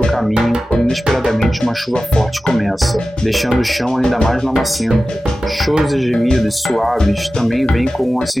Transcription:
0.02 bombo low, cowbell, djembe slap, djembe bass, low conga, shekere
0.20 bombo rim
0.37 bombo rim, cowbell, djembe slap, high conga, shekere
0.55 djembe slap, djembe tone
0.71 bombo low, cowbell, djembe slap, djembe bass, low conga
0.89 cowbell, djembe slap, high conga, shekere
1.07 bombo rim, djembe slap, djembe bass, shekere
1.24 cowbell, djembe slap, shekere
1.42 bombo rim, bombo low, djembe slap, high conga, djembe bass, low conga
1.59 bombo rim, cowbell, djembe tone, shekere
1.78 shekere
1.95 bombo rim, cowbell, high conga, shekere
2.12 bombo low, cowbell, djembe slap, djembe bass, low conga, shekere
2.29 bombo rim
2.47 bombo rim, cowbell, djembe slap, high conga, shekere
2.65 djembe tone
2.82 bombo low, cowbell, djembe tone, low conga
2.99 cowbell, djembe slap, high conga, shekere
3.17 bombo rim, djembe slap, djembe bass, shekere
3.34 cowbell, djembe slap, djembe tone, shekere
3.50 bombo rim, bombo low, djembe slap, djembe tone, low conga
3.69 bombo rim, cowbell, djembe tone, shekere
3.87 shekere
4.04 bombo rim, cowbell, djembe tone, high conga, shekere
4.21 bombo rim, bombo low, cowbell, high conga, djembe tone, low conga, djembe bass, shekere
4.39 shekere
4.56 bombo rim, cowbell, djembe slap, djembe tone, high conga
4.74 bombo rim, djembe tone, shekere
4.91 bombo low, cowbell, djembe tone, high conga, low conga
5.08 cowbell, high conga, shekere
5.26 bombo rim, djembe slap, djembe tone, djembe bass, shekere
5.43 cowbell, djembe tone, high conga
5.60 bombo rim, bombo low, djembe slap, low conga
5.77 cowbell, djembe slap, djembe tone, low conga
5.95 bombo rim, high conga
6.13 bombo rim, cowbell, high conga
6.30 bombo low, cowbell, djembe slap, low conga, djembe bass, shekere
6.48 djembe slap
6.65 bombo rim, cowbell, high conga
6.83 djembe slap, djembe tone, high conga
7.00 bombo rim, bombo low, cowbell, djembe bass, low conga, shekere
7.17 cowbell, djembe slap, high conga
7.34 high conga, shekere
7.52 cowbell, djembe slap, djembe tone
7.69 bombo rim, bombo low, high conga, djembe bass, low conga
7.86 bombo rim, cowbell, djembe slap, shekere
8.05 high conga
8.21 cowbell, djembe slap, djembe tone, high conga

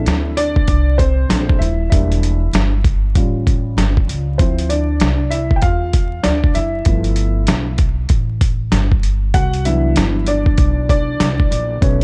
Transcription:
Already playing: A3 C4 D4 E4 E5
0.06 D2, snare, closed hi-hat
0.37 D4 D5, closed hi-hat
0.56 kick
0.68 C2, kick, closed hi-hat
0.98 C4 C5, kick, closed hi-hat
1.29 A#1 A3 C4 D4, snare, closed hi-hat
1.50 kick
1.59 D#1 E4 E5, closed hi-hat
1.90 E1 G3 A#3 D4 E4 E5, kick, closed hi-hat
2.12 closed hi-hat
2.23 closed hi-hat
2.53 G1, snare, closed hi-hat
2.84 kick, closed hi-hat
3.15 A1 G3 C#4 F4, kick, closed hi-hat
3.47 kick, closed hi-hat
3.77 G1, snare, closed hi-hat
3.97 kick
4.08 C#2, closed hi-hat
4.38 D2 F3 C4 E4 C5, kick, closed hi-hat
4.58 closed hi-hat
4.69 D4 D5, closed hi-hat
5.00 C2, snare, closed hi-hat
5.30 E4 E5, closed hi-hat
5.51 kick
5.56 G5
5.62 E2 F4 F5, kick, closed hi-hat
5.93 kick, closed hi-hat
6.23 D2 D4 D5, snare, closed hi-hat
6.44 kick
6.55 F#1 E4 E5, closed hi-hat
6.85 G1 F3 A3 B3 E4, kick, closed hi-hat
7.04 closed hi-hat
7.16 closed hi-hat
7.47 B1, snare, closed hi-hat
7.78 kick, closed hi-hat
8.09 A1, kick, closed hi-hat
8.41 kick, closed hi-hat
8.72 G1, snare, closed hi-hat
8.92 kick
9.03 closed hi-hat
9.34 C2 F#4 F#5, kick, closed hi-hat
9.53 closed hi-hat
9.65 E3 F#3 B3 D4 E4 E5, closed hi-hat
9.96 G1, snare, closed hi-hat
10.27 D4 D5, closed hi-hat
10.46 kick
10.58 B1, kick, closed hi-hat
10.89 D4 D5, kick, closed hi-hat
11.20 C2, snare, closed hi-hat
11.40 kick
11.51 A#1, closed hi-hat
11.81 B1 B2 A3 B3 C#4 C#5, kick, closed hi-hat

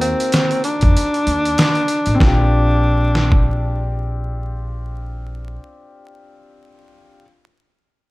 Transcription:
Already playing: D#2 D#3 A#3 F#4 A#4
0.01 C4, closed hi-hat
0.20 closed hi-hat
0.32 snare, closed hi-hat
0.51 closed hi-hat
0.64 D4, closed hi-hat
0.81 F2, kick, closed hi-hat
0.97 closed hi-hat
1.14 closed hi-hat
1.27 D#2, closed hi-hat
1.45 closed hi-hat
1.58 snare, closed hi-hat
1.75 closed hi-hat
1.88 closed hi-hat
2.06 A1, closed hi-hat
2.15 C4 D4
2.20 A#1 D4 F4, kick, snare
2.26 G4
3.15 snare
3.32 kick

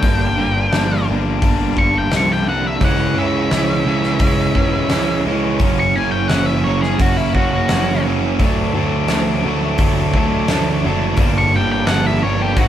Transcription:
Already playing: G5
0.02 G1 G2 D3 G3 A#3 D4, kick, open hi-hat
0.37 G2 D3 G3 A#3 D4
0.54 G3 A#3 D4
0.72 G1 G2 D3 G3 A#3 D4, snare, open hi-hat
1.07 G1 G2 D3 G3 A#3 D4
1.23 G3 A#3 D4
1.42 G1 G2 D3 G3 A#3 D4, kick, open hi-hat
1.59 G3 A#3 D4
1.77 G2 D3 G3 A#3 D4 C#6, kick
1.93 G3 A#3 D4
1.98 G5
2.11 C2 G2 D3 G3 A#3 D4, snare, open hi-hat
2.17 C#6
2.28 A#3 D4
2.33 G5
2.48 G2 D3 G3 A#3 D4 F#5
2.67 E5
2.81 C#2 C#3 E3 F#5, kick, open hi-hat
2.85 G#3 C#4
3.18 C#3 E3 G#3 C#4 E5
3.51 C#2 C#3 E3 G#3 C#4, snare, open hi-hat
3.85 C#2 C#3 E3 G#3 C#4
4.03 snare
4.19 C#2 C#3 E3 G#3 C#4, kick, open hi-hat
4.54 C#2 C#3 E3 G#3, kick
4.59 G#3 C#4
4.89 C#2 C#3 E3, snare, open hi-hat
4.94 G#3 C#4
5.26 C#2 C#3 E3 G#3 C#4
5.59 F#1 F#2 C#3 F#3 A#3 C#4, kick, open hi-hat
5.80 C#6
5.96 F#2 C#3 F#3 A#3 C#4 G#5
6.11 G5
6.28 F#1 F#2 C#3 F#3 A#3 C#4 F#5, snare, open hi-hat
6.46 E5
6.64 F#1 F#2 C#3 F#3 A#3 C#4 C#5
6.82 G#4, snare
6.99 F#1 F#2 C#3 F#3 A#3 C#4 F#4, kick, open hi-hat
7.17 E4
7.35 F#2 C#3 F#3 A#3 C#4 F#4, kick
7.69 F#1 F#2 C#3 F#3 A#3 C#4, snare, open hi-hat
8.05 F#2 C#3 F#3 A#3 C#4
8.39 D2 D3 F#3 A3 D4, kick, open hi-hat
8.76 D3 F#3 A3 D4
9.08 D2 D3 F#3, snare, open hi-hat
9.12 A3 D4
9.45 D2 D3 F#3 A3 D4
9.78 D2 D3 F#3, kick, open hi-hat
9.82 A3 D4
10.13 D2 D3 F#3 A3 D4, kick
10.48 D2 D3 F#3 A3 D4, snare, open hi-hat
10.84 F#1 D3 F#3 A3 D4
11.16 G1 G2 D3 G3 A#3 D4, kick, open hi-hat
11.38 C#6
11.54 G2 D3 G3 A#3 D4 G5
11.72 G5
11.87 G1 G2 D3 G3 A#3 D4 F#5, snare, open hi-hat
12.06 E5
12.23 G1 G2 D3 G3 A#3 D4 C#5
12.42 G4
12.57 G#1 G#2 D#3 F#3 G#3 C4 D#4 F#4, kick, open hi-hat

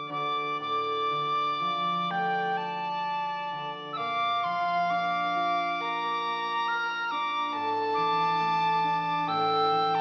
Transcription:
Already playing: D3 A3
0.09 D2 D5 D6
0.60 A2 D6
1.10 D3
1.60 F3
2.10 A3 G5
2.57 A5
3.51 D3
3.93 E6
3.97 A#2 F5 D6
4.44 F3 C6
4.90 D4 D6
5.36 F4
5.80 A#4 A#5
6.68 F6
7.11 D4 D6
7.53 A2 A5
7.94 E3 D6
8.40 A3
8.84 D4
9.27 A2 G5 E6
9.71 E3
9.95 A5

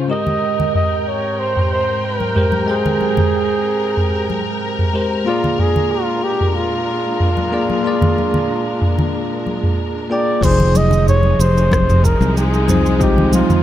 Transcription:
Already playing: C#3 C#4 F4 C5
0.08 G#2 C3 G#3 G4 A#4 D#5 G5
0.13 D#5
0.27 low conga
0.60 low conga
0.75 D#5, mid tom
1.01 D#5
1.08 C#5
1.39 C5
1.57 mid tom
1.73 C5
2.05 A#4
2.20 high conga
2.35 G#3 G4 A#4 C5, mid tom
2.52 high conga
2.66 G#3 A#4 G5
2.70 G#4 C5
2.86 low conga
3.01 high conga
3.17 mid tom, low conga
3.97 mid tom
4.30 high conga
4.79 mid tom
4.93 G#3 G4 A#4 C5
5.25 A#2 G#3 A#3 D4 F4 G#4
5.29 D5
5.44 low conga
5.59 G#4, mid tom
5.76 low conga
5.92 F4
6.24 G4
6.41 mid tom
6.49 G4
6.56 F4
7.20 mid tom
7.37 high conga
7.52 A#3 F4 G#4 D5
7.70 high conga
7.83 A#3 F4 G#4
7.87 D5
8.01 mid tom, low conga
8.18 high conga
8.34 low conga
8.82 mid tom
8.98 low conga
9.46 high conga
9.63 mid tom
10.10 A#3 F4 G#4 D5 G5
10.41 F1 C3 F3 G#3 D#4 C5, kick, crash, shaker
10.46 G#4
10.60 low conga
10.75 D#5, high conga, shaker
10.91 low conga, shaker
11.08 C#5, mid tom, shaker
11.23 high conga
11.39 F1 C5, shaker
11.57 shaker
11.71 kick, cross-stick, high conga, shaker
11.89 mid tom, shaker
12.04 A#4, kick, shaker
12.21 C2, high conga, shaker
12.37 G#4, shaker
12.54 shaker
12.68 F3 C4 D#4 C5, mid tom, high conga, shaker
12.86 shaker
12.99 F3 C4 D#4 G4, kick, shaker
13.04 G#3
13.18 low conga
13.33 F4, high conga, shaker
13.50 mid tom, low conga, shaker

